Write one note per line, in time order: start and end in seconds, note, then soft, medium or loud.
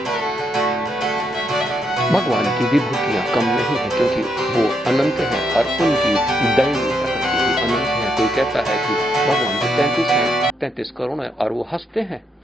0.05 0.37 A2 medium
0.05 0.37 D3 medium
0.05 0.38 A3 medium
0.05 0.39 F#4 medium
0.05 0.68 A4 medium
0.38 0.53 A2 medium
0.38 0.53 D3 medium
0.38 0.54 A3 medium
0.38 0.54 F#4 medium
0.54 0.84 A2 medium
0.54 0.86 D3 loud
0.54 0.86 A3 medium
0.54 0.87 F#4 loud
0.85 0.99 A2 medium
0.85 1.00 D3 medium
0.85 1.00 A3 medium
0.85 1.01 F#4 soft
0.85 1.04 B4 medium
1.01 1.17 A2 medium
1.01 1.18 D3 medium
1.01 1.19 A3 loud
1.01 1.19 F#4 medium
1.01 1.34 A4 medium
1.18 1.32 A2 medium
1.18 1.33 D3 soft
1.18 1.33 A3 medium
1.18 1.34 F#4 medium
1.33 1.47 A2 medium
1.33 1.48 D3 medium
1.33 1.48 A3 medium
1.33 1.48 F#4 medium
1.33 1.49 E5 medium
1.48 1.64 A2 medium
1.48 1.65 D3 medium
1.48 1.66 A3 medium
1.48 1.67 F#4 medium
1.48 1.62 D5 loud
1.61 1.72 E5 medium
1.65 1.80 A2 medium
1.65 1.81 D3 medium
1.65 1.82 A3 medium
1.65 1.82 F#4 medium
1.71 1.81 D5 medium
1.82 1.96 A2 medium
1.82 1.96 D3 soft
1.82 1.96 A3 medium
1.82 1.97 F#4 medium
1.82 2.02 F#5 medium
1.96 2.14 B2 medium
1.96 2.14 E3 medium
1.96 2.14 B3 medium
1.96 2.15 F#4 medium
2.00 2.30 E5 medium
2.15 2.29 B2 medium
2.15 2.29 E3 medium
2.15 2.30 B3 medium
2.15 2.31 F#4 medium
2.30 2.43 B2 medium
2.30 2.43 E3 medium
2.30 2.44 B3 medium
2.30 2.44 F#4 medium
2.30 2.48 D5 medium
2.44 2.59 B2 medium
2.44 2.60 E3 medium
2.44 2.61 B3 medium
2.44 2.61 F#4 medium
2.44 2.81 B4 loud
2.61 2.76 B2 medium
2.61 2.77 E3 medium
2.61 2.77 B3 medium
2.61 2.78 F#4 medium
2.77 2.93 B2 medium
2.77 2.93 E3 medium
2.77 2.92 B3 medium
2.77 2.93 F#4 medium
2.77 2.94 A4 medium
2.93 3.09 A2 medium
2.93 3.10 D3 medium
2.93 3.10 B3 medium
2.93 3.11 G4 medium
2.93 3.27 G4 medium
3.10 3.25 A2 medium
3.10 3.26 D3 medium
3.10 3.26 B3 medium
3.10 3.26 G4 medium
3.25 3.39 A2 medium
3.25 3.39 D3 medium
3.25 3.40 B3 medium
3.25 3.39 G4 medium
3.25 3.43 D5 loud
3.40 3.56 A2 medium
3.40 3.57 D3 medium
3.40 3.58 B3 medium
3.40 3.58 G4 medium
3.40 3.77 B4 loud
3.58 3.72 A2 medium
3.58 3.73 D3 medium
3.58 3.73 B3 medium
3.58 3.74 G4 medium
3.73 3.89 A2 soft
3.73 3.89 D3 soft
3.73 3.89 B3 medium
3.73 3.90 G4 medium
3.73 3.88 D5 medium
3.89 4.05 G2 medium
3.89 4.06 E3 medium
3.89 4.07 C4 medium
3.89 4.07 G4 medium
3.89 4.19 C5 medium
4.06 4.21 G2 medium
4.06 4.22 E3 medium
4.06 4.22 C4 medium
4.06 4.22 G4 medium
4.22 4.36 G2 medium
4.22 4.36 E3 medium
4.22 4.37 C4 medium
4.22 4.37 G4 medium
4.22 4.39 B4 medium
4.37 4.52 G2 medium
4.37 4.52 E3 medium
4.37 4.53 C4 loud
4.37 4.72 G4 loud
4.37 4.54 G4 medium
4.53 4.68 G2 medium
4.53 4.68 E3 medium
4.53 4.69 C4 medium
4.53 4.70 G4 medium
4.69 4.84 G2 soft
4.69 4.84 E3 soft
4.69 4.85 C4 medium
4.69 4.85 G4 medium
4.69 4.85 D5 medium
4.85 5.01 G2 medium
4.85 5.02 E3 medium
4.85 5.02 C4 medium
4.85 5.02 G4 medium
4.85 5.20 C5 medium
5.02 5.16 G2 medium
5.02 5.17 E3 medium
5.02 5.17 C4 medium
5.02 5.17 G4 medium
5.17 5.30 G2 medium
5.17 5.31 E3 medium
5.17 5.31 C4 medium
5.17 5.31 G4 medium
5.17 5.36 F#5 medium
5.32 5.48 G2 medium
5.32 5.49 E3 medium
5.32 5.49 C4 medium
5.32 5.49 G4 medium
5.32 5.65 E5 loud
5.50 5.63 G2 medium
5.50 5.63 E3 medium
5.50 5.64 C4 medium
5.50 5.65 G4 medium
5.64 5.77 G2 medium
5.64 5.79 E3 soft
5.64 5.79 C4 medium
5.64 5.79 G4 soft
5.64 5.79 E5 medium
5.78 5.95 G2 medium
5.78 5.95 D3 medium
5.78 5.96 B3 medium
5.78 5.97 G4 medium
5.83 6.17 D5 loud
5.96 6.11 G2 medium
5.96 6.12 D3 medium
5.96 6.12 B3 medium
5.96 6.13 G4 medium
6.12 6.26 G2 medium
6.12 6.26 D3 medium
6.12 6.27 B3 medium
6.12 6.27 G4 medium
6.12 6.31 A5 medium
6.27 6.41 G2 medium
6.27 6.42 D3 medium
6.27 6.43 B3 medium
6.27 6.44 G4 medium
6.27 6.65 G5 loud
6.43 6.57 G2 medium
6.43 6.58 D3 medium
6.43 6.59 B3 medium
6.43 6.60 G4 medium
6.58 6.72 G2 medium
6.58 6.73 D3 medium
6.58 6.74 B3 soft
6.58 6.74 G4 medium
6.64 6.77 D5 medium
6.73 6.89 G2 medium
6.73 6.89 E3 medium
6.73 6.89 C4 medium
6.73 6.90 G4 loud
6.78 7.09 C5 loud
6.90 7.05 G2 medium
6.90 7.05 E3 medium
6.90 7.06 C4 medium
6.90 7.07 G4 medium
7.06 7.20 G2 medium
7.06 7.20 E3 medium
7.06 7.21 C4 medium
7.06 7.21 G4 medium
7.06 7.25 G5 loud
7.21 7.36 G2 medium
7.21 7.37 E3 medium
7.21 7.38 C4 medium
7.21 7.38 G4 medium
7.21 7.58 F#5 loud
7.37 7.52 G2 medium
7.37 7.53 E3 medium
7.37 7.53 C4 medium
7.37 7.53 G4 medium
7.53 7.68 G2 medium
7.53 7.68 E3 medium
7.53 7.69 C4 medium
7.53 7.70 G4 medium
7.53 7.71 E5 medium
7.68 7.84 A2 medium
7.68 7.84 D3 medium
7.68 7.85 A3 medium
7.68 7.86 F#4 medium
7.74 8.48 D5 medium
7.85 8.00 A2 medium
7.85 8.00 D3 medium
7.85 8.01 A3 medium
7.85 8.01 F#4 medium
8.01 8.16 A2 medium
8.01 8.16 D3 medium
8.01 8.17 A3 medium
8.01 8.17 F#4 medium
8.17 8.33 A2 loud
8.17 8.34 D3 medium
8.17 8.34 A3 medium
8.17 8.35 F#4 loud
8.34 8.48 A2 medium
8.34 8.49 D3 medium
8.34 8.49 A3 medium
8.34 8.51 F#4 medium
8.49 8.64 A2 soft
8.49 8.64 D3 soft
8.49 8.65 A3 medium
8.49 8.65 F#4 medium
8.65 8.82 A2 medium
8.65 8.82 D3 medium
8.65 8.83 A3 medium
8.65 8.83 F#4 medium
8.65 9.34 A4 loud
8.83 8.97 A2 medium
8.83 8.98 D3 medium
8.83 8.98 A3 medium
8.83 8.99 F#4 medium
8.98 9.13 A2 medium
8.98 9.13 D3 medium
8.98 9.13 A3 medium
8.98 9.14 F#4 medium
9.14 9.29 A2 medium
9.14 9.30 D3 medium
9.14 9.30 A3 loud
9.14 9.31 F#4 medium
9.30 9.44 A2 medium
9.30 9.44 D3 medium
9.30 9.46 A3 medium
9.30 9.45 F#4 medium
9.30 9.63 E5 loud
9.45 9.60 A2 medium
9.45 9.61 D3 medium
9.45 9.61 A3 medium
9.45 9.61 F#4 soft
9.60 9.76 B2 medium
9.60 9.77 E3 medium
9.60 9.77 B3 medium
9.60 9.78 F#4 loud
9.60 10.45 D5 loud
9.78 9.92 B2 medium
9.78 9.93 E3 medium
9.78 9.93 B3 medium
9.78 9.93 F#4 medium
9.93 10.07 B2 medium
9.93 10.08 E3 medium
9.93 10.08 B3 medium
9.93 10.08 F#4 medium
10.08 10.24 B2 medium
10.08 10.25 E3 medium
10.08 10.25 B3 loud
10.08 10.26 F#4 loud
10.25 10.39 B2 medium
10.25 10.40 E3 medium
10.25 10.40 B3 medium
10.25 10.41 F#4 medium
10.41 10.50 B2 medium
10.41 10.50 E3 medium
10.41 10.50 B3 medium
10.41 10.50 F#4 medium
10.41 10.50 E5 loud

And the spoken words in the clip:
भगवान की विभूतियाँ कम नहीं है, क्योंकि वो अनंत हैं और उनकी दैवी प्रकृति भी अनंत है। कोई कहता है कि भगवान तो तैंतीस है, तैंतीस करोड़ है और वो हँसते हैं।